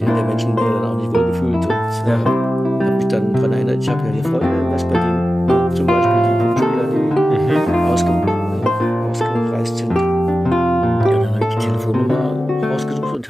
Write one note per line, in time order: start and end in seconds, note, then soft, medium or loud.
0.07 1.16 A#2 medium
0.07 0.60 A#3 soft
0.07 2.24 D4 soft
0.07 1.53 E4 soft
0.07 0.57 C5 soft
0.57 2.24 A#3 medium
0.57 1.14 C5 medium
1.15 1.69 F2 medium
1.15 1.70 A#4 medium
1.54 2.27 E4 soft
1.69 2.07 A2 medium
1.69 2.25 A4 medium
2.08 2.25 A#2 medium
2.25 3.33 C3 medium
2.25 2.80 G3 soft
2.25 4.43 C4 soft
2.25 2.65 E4 soft
2.25 3.71 C5 medium
2.65 4.40 E4 soft
2.80 4.24 G3 medium
3.34 4.39 C3 medium
3.88 4.24 D3 medium
4.25 4.41 E3 medium
4.41 6.03 F2 medium
4.41 4.94 F3 soft
4.41 6.57 A3 soft
4.41 6.58 C4 soft
4.41 4.94 G4 soft
4.95 6.56 F3 medium
4.95 5.49 A4 medium
5.48 6.39 C3 medium
5.48 5.66 G4 loud
5.88 6.59 F4 medium
6.04 6.41 A2 medium
6.40 6.56 A#2 medium
6.56 7.10 C3 medium
6.56 7.48 D#3 soft
6.56 7.66 A#3 soft
6.56 6.95 D#4 soft
6.62 7.15 A4 medium
6.96 7.51 D#4 soft
7.11 7.50 D3 medium
7.16 7.70 G4 medium
7.50 7.67 D#3 medium
7.55 7.67 D#4 medium
7.66 8.22 F2 medium
7.66 8.78 F3 soft
7.66 8.79 A3 soft
7.66 8.06 D#4 soft
7.73 8.27 F4 medium
8.07 8.79 D#4 soft
8.22 8.62 G2 medium
8.27 8.65 A4 medium
8.62 8.80 A2 soft
8.62 9.20 C5 medium
8.80 9.92 A#2 medium
8.80 10.27 D4 soft
8.80 9.93 F4 soft
9.21 10.48 A4 medium
9.35 10.99 A#3 medium
9.90 11.00 F2 medium
9.96 11.04 G4 medium
10.28 10.99 D4 soft
10.45 10.82 C3 medium
10.52 11.04 F4 medium
10.83 11.01 A#2 medium
11.00 12.08 A2 medium
11.05 11.21 G4 medium
11.41 13.02 A4 medium
11.57 11.94 A#2 medium
11.94 12.09 C3 medium
12.10 13.15 D3 medium
12.10 13.15 C4 soft
12.10 12.48 F#4 soft
12.49 13.15 F#4 soft
12.63 13.15 A3 medium
13.03 13.15 C5 soft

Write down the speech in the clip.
mich in der Menschenmenge dann auch nicht wohlgefühlt und äh, ja. äh, habe mich dann daran erinnert, ich habe ja hier Freunde in Westberlin, ne? zum Beispiel die Puppenspieler, die mhm. ausge, äh, ausgereist sind. Ja, dann habe ich die Telefonnummer rausgesucht und